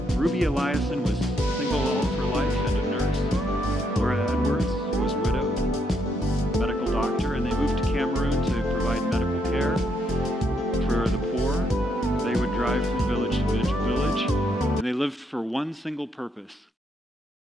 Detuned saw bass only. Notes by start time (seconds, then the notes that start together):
0.09 F1
0.41 F1
0.74 B1
1.06 B1
1.38 G1
1.71 G1
2.03 G1
2.35 G1
2.67 G1
3.00 G1
3.32 G1
3.64 G1
3.96 G2
4.29 D2
4.61 G1
4.93 G1
5.25 D1
5.57 D1
5.90 G1
6.22 G1
6.54 F1
6.86 F1
7.19 F1
7.51 F1
7.83 F1
8.16 F1
8.48 F1
8.80 F1
9.12 F2
9.45 C2
9.77 F1
10.09 F1
10.41 C2
10.74 F1
11.06 F1
11.38 F1
11.70 G1
12.03 G1
12.35 G1
12.67 G1
12.99 G1
13.32 G1
13.64 G1
13.96 G1
14.28 G2
14.61 D2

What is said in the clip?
Ruby Eliason was single all of her life and a nurse. Laura Edwards was widowed, a medical doctor, and they moved to Cameroon to provide medical care for the poor. They would drive from village to village, and they lived for one single purpose